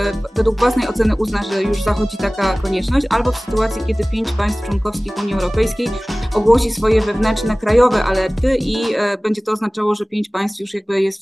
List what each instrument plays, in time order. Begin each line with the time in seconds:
0.04 synth stab E4 G4 B4 D5, digital synth lead B4, closed hi-hat, shaker
0.13 fm bass E1, closed hi-hat, shaker
0.27 shaker
0.36 fm bass G1, synth stab E4 G4 B4 D5, kick, cross-stick, open hi-hat, shaker
0.49 shaker
0.59 fm bass F#1, synth stab E4 G4 B4 G5, clap, shaker
0.73 cross-stick, closed hi-hat, shaker
0.82 synth stab E4 F#4 A4 F#5, open hi-hat, shaker
0.96 fm bass F#1, shaker
1.04 kick, closed hi-hat, shaker
1.19 shaker
1.28 fm bass F#1, open hi-hat, shaker
1.42 synth stab E4 F#4 A4 C#5, closed hi-hat, shaker
1.51 clap, closed hi-hat, shaker
1.64 fm bass F#1, synth stab E4 F#4 A4 C#5, shaker
1.73 digital synth lead C#5, open hi-hat, shaker
1.87 synth stab E4 F#4 A4 C#5, kick, closed hi-hat, shaker
1.96 fm bass E1, digital synth lead E5, closed hi-hat, shaker
2.10 shaker
2.19 fm bass F#1, synth stab E4 F#4 A4 C#5, digital synth lead F#5, cross-stick, open hi-hat, shaker
2.33 digital synth lead F#5, shaker
2.42 fm bass F#1, synth stab E4 F#4 A4 F#5, clap, shaker
2.56 kick, cross-stick, closed hi-hat, shaker
2.65 synth stab E4 F#4 A4 F#5, open hi-hat, shaker
2.79 fm bass F#1, shaker
2.88 kick, closed hi-hat, shaker
3.02 shaker
3.11 fm bass F#1, open hi-hat, shaker
3.25 synth stab E4 F#4 A4 C#5, digital synth lead E5, kick, closed hi-hat, shaker
3.34 clap, closed hi-hat, shaker
3.48 fm bass F#1, synth stab E4 F#4 A4 C#5, shaker
3.56 digital synth lead E5, open hi-hat, shaker
3.71 synth stab E4 F#4 A4 C#5, closed hi-hat, shaker
3.80 fm bass C#2, closed hi-hat, shaker
3.93 shaker
4.02 fm bass F#1, kick, cross-stick, open hi-hat, shaker
4.16 shaker
4.26 fm bass C#2, clap, shaker
4.39 kick, cross-stick, closed hi-hat, shaker
4.48 synth stab E4 F#4 A4 E5, cross-stick, open hi-hat, shaker
4.61 fm bass E1, synth stab E4 F#4 A4 C#5, shaker
4.71 kick, closed hi-hat, shaker
4.85 shaker
4.94 fm bass E1, open hi-hat, shaker
5.07 synth stab E4 F#4 G4 D5, closed hi-hat, shaker
5.16 clap, closed hi-hat, shaker
5.31 fm bass E1, synth stab E4 F#4 G4 D5, shaker
5.40 digital synth lead D5, open hi-hat, shaker
5.54 synth stab E4 F#4 G4 D5, kick, closed hi-hat, shaker
5.63 fm bass D1, digital synth lead E5, closed hi-hat, shaker
5.77 shaker
5.86 fm bass E1, synth stab E4 F#4 G4 D5, digital synth lead D5, cross-stick, open hi-hat, shaker
5.99 shaker
6.09 fm bass E1, synth stab E4 F#4 G4 F#5, clap, shaker
6.22 kick, cross-stick, closed hi-hat, shaker
6.32 synth stab E4 F#4 G4 F#5, open hi-hat, shaker
6.45 fm bass E1, shaker
6.54 kick, closed hi-hat, shaker
6.68 shaker
6.77 fm bass E1, open hi-hat, shaker
6.90 synth stab E4 F#4 G4 D5, kick, closed hi-hat, shaker
7.00 clap, closed hi-hat, shaker
7.14 fm bass E1, synth stab E4 F#4 G4 D5, shaker
7.23 digital synth lead B4, open hi-hat, shaker
7.37 synth stab E4 F#4 G4 D5, digital synth lead B4, closed hi-hat, shaker
7.46 fm bass D1, closed hi-hat, shaker
7.60 shaker
7.68 fm bass E1, synth stab E4 F#4 G4 D5, kick, cross-stick, open hi-hat, shaker
7.82 shaker
7.92 fm bass E1, synth stab E4 F#4 G4 F#5, clap, shaker
8.05 cross-stick, closed hi-hat, shaker
8.15 synth stab E4 F#4 G4 F#5, open hi-hat, shaker
8.28 fm bass D1, shaker
8.37 kick, closed hi-hat, shaker
8.52 shaker
8.60 fm bass D1, open hi-hat, shaker
8.74 synth stab D4 E4 F#4 C#5, closed hi-hat, shaker
8.83 clap, closed hi-hat, shaker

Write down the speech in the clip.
według własnej oceny uzna, że już zachodzi taka konieczność, albo w sytuacji, kiedy pięć państw członkowskich Unii Europejskiej ogłosi swoje wewnętrzne krajowe alerty i będzie to oznaczało, że pięć państw już jakby jest